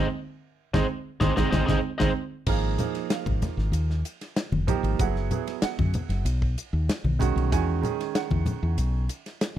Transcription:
0.74 G#1 G#3 C4 D#4 G#4 C5 D#5, kick, snare, high conga
1.20 G#1 G#3 C4 D#4 G#4 C5 D#5, kick, snare, high conga
1.37 G#1 G#3 C4 D#4 G#4 C5 D#5, kick, snare, high conga
1.51 G#1 G#3 C4 D#4 G#4 C5 D#5, kick, snare, high conga
1.66 G#1 G#3 C4 D#4 G#4 C5 D#5, kick, snare, high conga
1.98 G#1 G#3 C4 D#4 G#4 C5 D#5, kick, snare, high conga
2.46 G#1 F3 A#3 D#4 G#4 F5, kick, crash
2.78 F3 A#3 D#4 G#4, hi-hat pedal, ride, low conga
2.95 snare, ride
3.10 F5, snare, hi-hat pedal, ride
3.26 G#1, kick, high conga
3.42 snare, hi-hat pedal, ride, low conga
3.57 G#1, snare
3.72 D#2, hi-hat pedal, ride
3.90 snare
4.05 hi-hat pedal, ride
4.21 snare, ride
4.36 snare, hi-hat pedal, ride
4.52 F1, high conga
4.67 F3 A#3 D#4 G4, kick, hi-hat pedal, ride, low conga
4.83 G#1, ride
4.99 F#1 F#3 B3 E4 G#4 F#5, kick, hi-hat pedal, ride
5.16 snare
5.31 F#3 B3 E4 G#4, hi-hat pedal, ride, low conga
5.47 snare, ride
5.62 F#5, muted fretless electric bass stroke, snare, hi-hat pedal, ride
5.79 F#2, kick, high conga
5.94 hi-hat pedal, ride, low conga
6.09 F#1, snare, ride
6.25 B1, hi-hat pedal, ride
6.42 kick
6.58 hi-hat pedal, ride
6.73 D#2
6.88 muted fretless electric bass stroke, snare, hi-hat pedal, ride
7.04 B1, high conga
7.19 D#3 G#3 C#4 F#4, kick, hi-hat pedal, ride, low conga
7.36 B1, ride
7.52 E2 D#3 G#3 C#4 F#4 G#5, kick, hi-hat pedal, ride
7.81 D#3 G#3 C#4 G#4, hi-hat pedal, ride, low conga
8.01 snare, ride
8.15 F#5, snare, hi-hat pedal, ride
8.31 E2, kick, high conga
8.46 hi-hat pedal, ride, low conga
8.63 E2
8.78 B1, hi-hat pedal, ride
9.09 hi-hat pedal, ride
9.26 snare, ride
9.41 snare, hi-hat pedal, ride

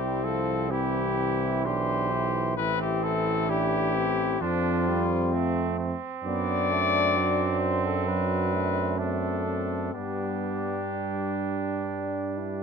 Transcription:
Already playing: C2 G3 C4 E4 G4
0.24 F3 A4
0.70 E3 C4 E4 G4
1.18 C4
1.66 B1 D4 G4 C5
2.11 E4
2.56 A1 E3 C4 E4 B4
2.81 G4
3.03 A4
3.49 D4 E4 G4
3.96 C4
4.41 F2 F3 C4 D4 F4
4.88 G3
5.33 A3 C4
5.79 C4
6.24 F#2 B3 D4 D5
6.71 A3
7.17 F#3
7.60 C5
7.85 A4
8.06 F#3 D4 B4
8.53 A3
8.98 C4 D4 A4
9.47 C4
9.93 G2 G3 B3 D4 G4
10.92 D4
12.38 E4

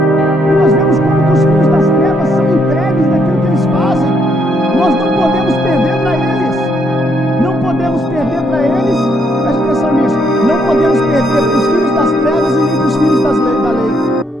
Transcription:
Already playing: C3 D#3 G3 D#4 G4
2.52 F3
3.11 G#5
7.42 D#6
7.55 G3 A#3
8.60 D#4
8.78 G4
12.04 C4
13.09 F4
13.76 D4

